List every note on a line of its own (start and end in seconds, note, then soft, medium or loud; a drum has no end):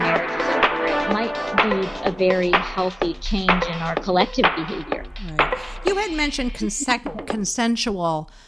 0.00 2.03 C3 medium
0.00 2.03 E3 medium
0.00 2.03 A3 medium
0.00 2.03 B3 medium
0.00 0.14 E4 medium
0.00 downlifter medium
0.04 0.14 A1 medium
0.04 closed hi-hat soft
0.04 shaker medium
0.15 2.05 D4 medium
0.15 kick loud
0.15 closed hi-hat medium
0.15 shaker medium
0.28 0.38 A1 medium
0.28 closed hi-hat soft
0.28 shaker soft
0.40 0.50 B1 loud
0.40 cross-stick medium
0.40 open hi-hat loud
0.52 0.62 A1 medium
0.52 closed hi-hat soft
0.52 shaker medium
0.63 kick loud
0.63 clap loud
0.63 closed hi-hat medium
0.63 shaker medium
0.76 0.85 A1 medium
0.76 closed hi-hat soft
0.76 shaker soft
0.87 0.98 A1 loud
0.87 open hi-hat loud
1.00 1.09 A1 medium
1.00 closed hi-hat soft
1.00 shaker medium
1.11 kick loud
1.11 closed hi-hat medium
1.11 shaker medium
1.24 1.33 A1 medium
1.24 closed hi-hat soft
1.24 shaker soft
1.35 1.45 A1 medium
1.35 open hi-hat loud
1.47 1.57 A1 medium
1.47 closed hi-hat soft
1.47 shaker medium
1.59 kick loud
1.59 clap loud
1.59 closed hi-hat medium
1.59 shaker medium
1.71 1.81 A1 medium
1.71 cross-stick medium
1.71 closed hi-hat soft
1.71 shaker soft
1.82 1.93 A1 medium
1.82 open hi-hat medium
1.95 2.04 A1 medium
1.95 closed hi-hat soft
1.95 shaker medium
2.06 kick loud
2.06 closed hi-hat medium
2.06 shaker medium
2.19 closed hi-hat soft
2.19 shaker soft
2.30 cross-stick medium
2.30 open hi-hat loud
2.43 closed hi-hat soft
2.43 shaker medium
2.54 kick loud
2.54 clap loud
2.54 closed hi-hat medium
2.54 shaker medium
2.66 closed hi-hat soft
2.66 shaker soft
2.78 open hi-hat medium
2.90 closed hi-hat soft
2.90 shaker medium
3.02 kick loud
3.02 closed hi-hat medium
3.02 shaker medium
3.14 closed hi-hat soft
3.14 shaker soft
3.26 open hi-hat loud
3.38 closed hi-hat soft
3.38 shaker medium
3.49 kick loud
3.49 clap loud
3.49 closed hi-hat medium
3.49 shaker medium
3.62 cross-stick medium
3.62 closed hi-hat soft
3.62 shaker soft
3.73 open hi-hat medium
3.85 closed hi-hat soft
3.85 shaker medium
3.97 kick loud
3.97 closed hi-hat medium
4.09 closed hi-hat soft
4.21 cross-stick medium
4.21 open hi-hat loud
4.33 closed hi-hat soft
4.44 kick loud
4.44 clap loud
4.44 closed hi-hat medium
4.57 closed hi-hat soft
4.68 open hi-hat medium
4.81 closed hi-hat soft
4.92 kick loud
4.92 closed hi-hat medium
5.05 closed hi-hat soft
5.16 open hi-hat loud
5.28 closed hi-hat soft
5.40 kick loud
5.40 clap loud
5.40 closed hi-hat medium
5.52 cross-stick medium
5.52 closed hi-hat soft
5.64 open hi-hat medium
5.76 closed hi-hat soft
5.87 kick loud
5.87 crash medium
7.06 mid tom medium
7.19 floor tom medium
7.30 kick medium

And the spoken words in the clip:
marriages over it might be a very healthy change in our collective behavior. Right. You had mentioned consen- consensual